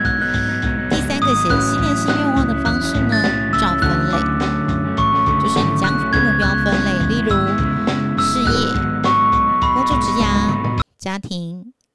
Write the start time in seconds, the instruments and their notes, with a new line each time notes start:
Already playing: clean electric guitar G#2 F#3 B3 D#4
0.05 fingered electric bass B1, glockenspiel F#6, kick, closed hi-hat
0.20 clean electric guitar F#3 B3 D#4, glockenspiel F#6
0.34 fingered electric bass G#2, kick, closed hi-hat
0.49 clean electric guitar F#3 B3 D#4
0.62 fingered electric bass B1, clean electric guitar G#2 F#3 B3 D#4, kick, closed hi-hat
0.78 clean electric guitar F#3 B3 D#4
0.91 fingered electric bass C#2, clean electric guitar G#2 F#3 B3 D#4, snare, closed hi-hat
1.19 fingered electric bass G#1, clean electric guitar G#2 F#3 B3 D#4, glockenspiel D#6, closed hi-hat
1.36 clean electric guitar F#3 B3 D#4
1.47 fingered electric bass A1, clean electric guitar A2 F#3 C#4 E4, upright piano C#4 E4 F#4, glockenspiel F#6, kick, closed hi-hat
1.52 upright piano B4
1.78 fingered electric bass A1, clean electric guitar A2 F#3 C#4 E4, kick, closed hi-hat
2.06 clean electric guitar A2 F#3 C#4 E4, glockenspiel F#6, snare, closed hi-hat
2.36 fingered electric bass C#2, kick, closed hi-hat
2.52 clean electric guitar F#3 C#4 E4
2.65 fingered electric bass E2, glockenspiel F#6, kick, closed hi-hat
2.81 clean electric guitar F#3 C#4 E4, snare
2.94 fingered electric bass A1, clean electric guitar A2 F#3 C#4 E4, kick, closed hi-hat
3.10 clean electric guitar F#3 C#4 E4, glockenspiel A6
3.23 fingered electric bass B1, clean electric guitar A2 F#3 C#4 E4, snare, closed hi-hat
3.51 fingered electric bass C#2, clean electric guitar A2 F#3 C#4 E4, glockenspiel E6, closed hi-hat
3.68 clean electric guitar F#3 C#4 E4
3.79 fingered electric bass D2, clean electric guitar D3 F#3 A3 C#4, upright piano C#4 E4 F#4, glockenspiel F#6, kick, closed hi-hat
3.84 upright piano A4
4.09 fingered electric bass D2, clean electric guitar D3 F#3 A3 C#4, glockenspiel D6, closed hi-hat
4.39 clean electric guitar D3 F#3 A3 C#4, snare, closed hi-hat
4.68 fingered electric bass F#2, kick, closed hi-hat
4.84 clean electric guitar F#3 A3 C#4
4.97 fingered electric bass A1, glockenspiel C#6, kick, closed hi-hat
5.12 clean electric guitar F#3 A3 C#4, snare
5.26 fingered electric bass F#1, clean electric guitar D3 F#3 A3 C#4, kick, closed hi-hat
5.41 clean electric guitar F#3 A3 C#4
5.54 fingered electric bass G#1, clean electric guitar D3 F#3 A3 C#4, upright piano C#4 E4 F#4 A4, snare, closed hi-hat
5.83 fingered electric bass B1, clean electric guitar D3 F#3 A3 C#4, glockenspiel F#6, closed hi-hat
5.99 clean electric guitar F#3 A3 C#4
6.12 fingered electric bass C#2, clean electric guitar C#3 G#3 B3 E4, upright piano C#4 E4 G#4, glockenspiel G#6, kick, closed hi-hat
6.16 upright piano B4
6.42 fingered electric bass C#2, clean electric guitar C#3 G#3 B3 E4, glockenspiel F#6, kick, closed hi-hat
6.71 clean electric guitar C#3 G#3 B3 E4, snare, closed hi-hat
7.00 fingered electric bass E2, kick, closed hi-hat
7.16 clean electric guitar G#3 B3 E4
7.30 fingered electric bass G#1, glockenspiel E6, kick, closed hi-hat
7.46 clean electric guitar G#3 B3 E4, snare
7.58 fingered electric bass E1, clean electric guitar C#3 G#3 B3 E4, kick, closed hi-hat
7.74 clean electric guitar G#3 B3 E4
7.87 fingered electric bass F#1, clean electric guitar C#3 G#3 B3 E4, snare, closed hi-hat
8.15 fingered electric bass F#1, clean electric guitar C#3 G#3 B3 E4, glockenspiel E6, open hi-hat
8.31 clean electric guitar G#3 B3 E4
8.43 fingered electric bass G#1, clean electric guitar G#2 F#3 B3 D#4, upright piano D#4 F#4 G#4, glockenspiel F#6, kick, closed hi-hat
8.48 upright piano A#4
8.54 upright piano B4
8.73 fingered electric bass G#1, clean electric guitar G#2 F#3 B3 D#4, kick, closed hi-hat
9.03 clean electric guitar G#2 F#3 B3 D#4, glockenspiel C#6, snare, closed hi-hat
9.32 fingered electric bass B1, kick, closed hi-hat
9.47 clean electric guitar F#3 B3 D#4
9.61 fingered electric bass D#2, glockenspiel B5, kick, closed hi-hat
9.76 clean electric guitar F#3 B3 D#4
9.89 fingered electric bass B1, clean electric guitar G#2 F#3 B3 D#4, kick, closed hi-hat
10.06 clean electric guitar F#3 B3 D#4
10.19 fingered electric bass C#2, clean electric guitar G#2 F#3 B3 D#4, snare
10.36 high tom
10.48 fingered electric bass G#1, clean electric guitar G#2 F#3 B3 D#4, mid tom
10.64 clean electric guitar F#3 B3 D#4, floor tom
10.78 fingered electric bass A1, kick, crash